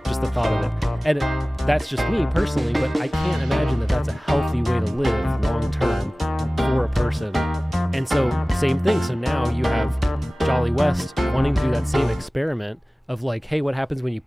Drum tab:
CC |----------------|x---------------|----------------|----------------|
HH |xxxxxxxxxxx-----|-xxxxxxxxxx-xxox|xxx-xxxxxxxxxxox|xxx-xxx-xxx-xxox|
SD |----r----rr-oooo|----r-----r-r---|----r-----r-r---|----r----r--r---|
BD |----o-------o---|----o-------o---|----o-------o---|----o-------o---|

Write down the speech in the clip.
Just the thought of it. And it, that's just me personally, but I can't imagine that that's a healthy way to live long term for a person. And so same thing. So now you have Jolly West wanting to do that same experiment of like, hey, what happens when you